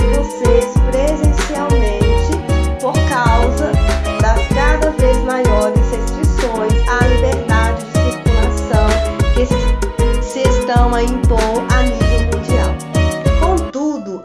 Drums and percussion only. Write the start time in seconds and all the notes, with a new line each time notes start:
0.14 shaker
0.30 shaker
0.45 cross-stick, closed hi-hat, shaker
0.61 shaker
0.76 kick, shaker
0.93 shaker
1.08 closed hi-hat, shaker
1.24 kick, shaker
1.39 cross-stick, clap, shaker
1.55 shaker
1.70 kick, closed hi-hat, shaker
1.86 shaker
2.01 kick, shaker
2.18 shaker
2.32 cross-stick, closed hi-hat, shaker
2.49 shaker
2.64 shaker
2.80 shaker
2.95 closed hi-hat, shaker
3.11 shaker
3.26 kick, shaker
3.43 cross-stick, shaker
3.57 closed hi-hat, shaker
3.74 kick, shaker
3.89 cross-stick, clap, shaker
4.05 shaker
4.19 kick, cross-stick, closed hi-hat, shaker
4.36 cross-stick, shaker
4.51 kick, shaker
4.68 shaker
4.82 cross-stick, closed hi-hat, shaker
4.99 shaker
5.14 shaker
5.30 shaker
5.45 cross-stick, closed hi-hat, shaker
5.61 shaker
5.76 kick, shaker
5.93 shaker
6.07 closed hi-hat, shaker
6.24 kick, shaker
6.39 cross-stick, clap, shaker
6.55 shaker
6.70 kick, closed hi-hat, shaker
6.86 shaker
7.01 kick, shaker
7.18 shaker
7.32 cross-stick, closed hi-hat, shaker
7.49 shaker
7.64 shaker
7.80 shaker
7.95 closed hi-hat, shaker
8.11 shaker
8.26 kick, shaker
8.43 cross-stick, shaker
8.57 closed hi-hat, shaker
8.74 kick, shaker
8.89 cross-stick, clap, shaker
9.05 shaker
9.19 kick, cross-stick, closed hi-hat, shaker
9.36 cross-stick, shaker
9.51 kick, shaker
9.68 shaker
9.82 cross-stick, closed hi-hat, shaker
9.99 shaker
10.14 shaker
10.30 shaker
10.45 cross-stick, closed hi-hat, shaker
10.61 shaker
10.76 kick, shaker
10.93 shaker
11.08 closed hi-hat, shaker
11.24 kick, shaker
11.39 cross-stick, clap, shaker
11.55 shaker
11.70 kick, closed hi-hat, shaker
11.86 shaker
12.01 kick, shaker
12.18 shaker
12.32 cross-stick, closed hi-hat, shaker
12.49 shaker
12.64 shaker
12.80 shaker
12.95 closed hi-hat, shaker
13.11 shaker
13.26 kick, shaker
13.43 cross-stick, shaker
13.58 closed hi-hat, shaker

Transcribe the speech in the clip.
vocês presencialmente por causa das cada vez maiores restrições à liberdade de circulação que se estão a impor a nível mundial. Contudo,